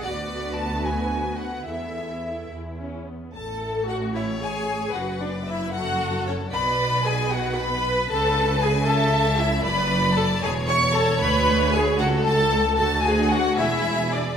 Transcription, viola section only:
X:1
M:6/8
L:1/8
Q:3/8=76
K:A
V:1 name="Viola section"
[B,B]6 | [B,A]3 E C B, | A2 F E G2 | F D E F2 C |
B2 G F B2 | A2 G A2 E | B2 A G c A | B2 G F A2 |
A G F E2 D |]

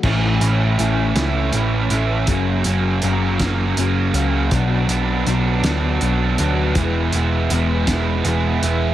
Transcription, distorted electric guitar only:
X:1
M:6/8
L:1/8
Q:3/8=54
K:A
V:1 name="Distorted electric guitar"
[A,,E,A,CE] [A,CE] [E,A,CE] [A,CE] [E,A,CE] [A,CE] | [F,,C,F,^A,C] [F,A,C] [C,F,A,C] [F,A,C] [C,F,A,C] [F,A,C] | [B,,F,B,D] [F,B,D] [B,,F,B,D] [F,B,D] [B,,F,B,D] [F,B,D] | [E,G,B,E] [G,B,E] [E,G,B,E] [G,B,E] [E,G,B,E] [G,B,E] |]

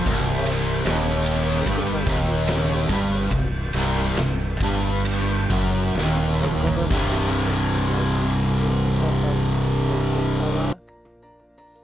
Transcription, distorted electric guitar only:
X:1
M:4/4
L:1/8
Q:1/4=67
K:Cm
V:1 name="Distorted electric guitar" clef=bass
C,,2 E,,2 G,, E,,2 G,, | C,, C,, C,, G,,2 ^F,, E,,2 | [C,,G,,C,]8 |]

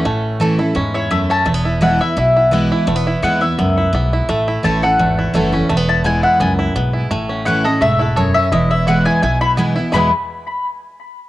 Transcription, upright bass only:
X:1
M:4/4
L:1/8
Q:"Swing" 1/4=170
K:E
V:1 name="Upright bass" clef=bass
A,,,4 E,,4 | E,,,4 B,,,4 | E,,,2 D,,2 C,,2 B,,,2 | A,,,2 A,,,2 G,,,2 F,,,2 |
E,,,4 C,,2 B,,,2 | A,,,4 E,,,4 | E,,,4 B,,,4 | E,, z6 z |]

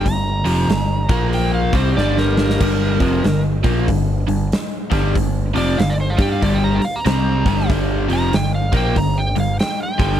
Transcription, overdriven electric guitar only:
X:1
M:4/4
L:1/8
Q:"Swing" 1/4=94
K:Gm
V:1 name="Overdriven electric guitar" clef=bass
[G,,D,] [F,,C,F,] [G,,D,] [B,,F,B,]2 [C,G,C] [G,,D,G,]2 | [G,,D,G,] [F,,C,F,] [G,,D,] [B,,F,B,] [G,,D,] [G,,D,] z [G,,D,G,] | [G,,D,] [F,,C,F,] [G,,D,] [G,DG] [G,,D,G,] z [C,G,C] [G,,D,G,] | [G,,D,G,] [F,,C,F,] [G,,D,] [B,,F,B,] [G,,D,] [G,,D,] z [G,,D,G,] |]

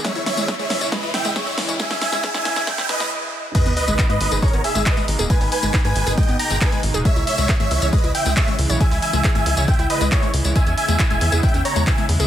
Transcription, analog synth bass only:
X:1
M:4/4
L:1/16
Q:1/4=137
K:G#m
V:1 name="Analog synth bass" clef=bass
z C,, z C,, z G,,, C,, C,, z C,, z C,, z2 C,, B,,, | z C,, z C,, z G,,, C,, C,, z C,, z C,, z4 | z G,,, z G,,, z G,, G,,, G,,, z G,,, z G,,, z2 G,,, D,,, | z G,,, z G,,, z G,, G,,, G,,, z G,,, z G,,, z2 G,,, D,,, |
z C,, z C,, z G,,, C,, C,, z C,, z C,, z2 C,, B,,, | z C,, z C,, z G,,, C,, C,, z C,, z C,, z2 C,, C,, | z E,, z E,, z E,,, E,, E,, z E,, z E,, z2 E,, C,, |]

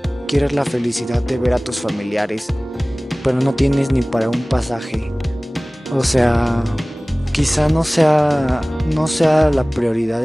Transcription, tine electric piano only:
X:1
M:4/4
L:1/8
Q:"Swing 16ths" 1/4=98
K:F#
V:1 name="Tine electric piano"
[A,CEFA]2 z [A,CEFA] [B,D=EGB]3 z | [A,CEFA]2 z [A,CEFA] [A,CDFA]4 | [A,CEFA]2 z [A,CEFA] [B,D=EGB]3 z | [A,CEFA]2 z [A,CEFA] [A,CDFA]4 |]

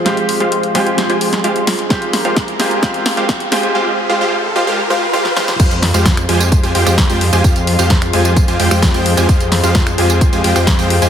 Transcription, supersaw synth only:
X:1
M:4/4
L:1/16
Q:1/4=130
K:Fm
V:1 name="Supersaw synth"
[A,FGcf] z2 [A,FGcf]2 z [A,FGca]3 [A,FGca]3 [A,FGcf] z3 | [A,FGcf] z2 [A,FGcf]2 z [A,FGca]2 [A,FGcf] z2 [A,FGcf]2 z [A,FGca]2 | [A,FGcf] z2 [A,FGcf] [A,FGcf] z2 [A,FGcf] [A,FGcf] z [A,FGcf] z [A,FGcf] z [A,FGcf] z | [A,FGcf] z2 [A,FGcf]2 z [A,FGca]3 [A,FGca] [A,FGcg] [A,FGcg]2 [A,FGcg] z [A,FGca] |
z3 [A,FGcf]2 z [A,FGca]3 [A,FGca] [A,FGcg] [A,FGcg]2 [A,FGcg] z [A,FGca] | [A,FGcf] z2 [A,FGcf]2 z [A,FGca]3 [A,FGca] [A,FGcg] [A,FGcg]2 [A,FGcg] z [A,FGca] |]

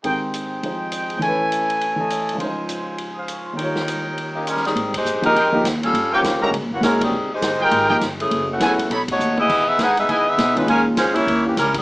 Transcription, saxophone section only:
X:1
M:4/4
L:1/8
Q:"Swing" 1/4=203
K:Ab
V:1 name="Saxophone section"
z8 | z8 | z8 | z4 z [E,B,DG] [G,DEB] [E,G,CA]- |
[E,G,CA] [A,EGc]2 [A,EGB]3 z [G,DF=A]- | [G,DF=A] [F,B,DG]3 z [_F,B,D_G] [_A,D_FB] [E,=G,C_A]- | [E,G,CA] [A,EGc]2 [A,EGB]3 z [_F,=A,D_A]- | [_F,=A,D_A] [F,=A,D_G]3 z [A,^D^F^c]2 [=B,_F^G^d]- |
[=B,_F^G^d] [B,^DG=e] [DG=B_g] [B,D^Ge] [B,=EGd] [B,DGe]2 [^G,DEB] | [A,DFB] z [A,DFc] [B,_FGd]2 [_F,B,DG] [G,DFB] [E,C] |]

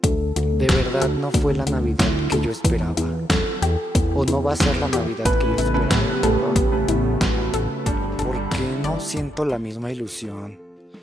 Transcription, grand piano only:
X:1
M:4/4
L:1/16
Q:1/4=92
K:D
V:1 name="Grand piano"
z16 | z16 | [A,CB]3 [A,CB]3 [A,CB] z2 [A,CB] z2 [A,CB]4 | [G,DA]3 [G,DA]3 [G,DA] z2 [G,DA] z2 [G,DA]4 |]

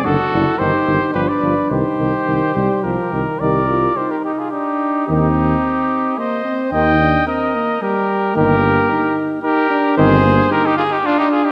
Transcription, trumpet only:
X:1
M:3/4
L:1/16
Q:1/4=110
K:Cm
V:1 name="Trumpet"
^F4 G4 G =B3 | G8 G4 | B4 G G E F E4 | E8 c4 |
e4 B4 G4 | G6 z2 G4 | [K:Eb] A4 G E F E D E F E |]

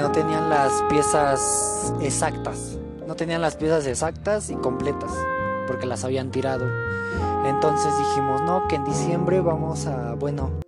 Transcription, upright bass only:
X:1
M:4/4
L:1/8
Q:"Swing" 1/4=68
K:Eb
V:1 name="Upright bass" clef=bass
F,,,4 B,,,2 D,,2 | E,,2- (3E,, F,, _F,, G,,2- (3G,, B,, G,, | F,,3 F,, =E,,3 E,, |]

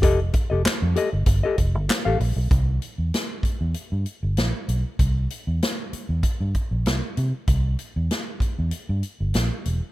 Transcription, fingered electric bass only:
X:1
M:4/4
L:1/16
Q:1/4=97
K:Cmix
V:1 name="Fingered electric bass" clef=bass
F,,,2 z F,,, z F,, z G,,, G,,, z F,,, G,,, z A,,, B,,, =B,,, | C,,2 z E,, z3 E,, z G,, z G,,, B,,, z =B,,, z | C,,2 z E,, z3 E,, z G,, z B,,, C,, z C, z | C,,2 z E,, z3 E,, z G,, z G,,, B,,, z E,,, z |]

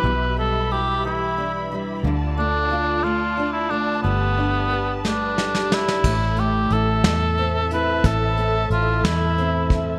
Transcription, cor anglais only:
X:1
M:6/8
L:1/16
Q:3/8=60
K:Am
V:1 name="Cor anglais"
B2 A2 G2 E4 z2 | z2 D4 F3 E D2 | B,6 D4 E2- | E2 G2 A6 B2 |
A4 F2 E4 z2 |]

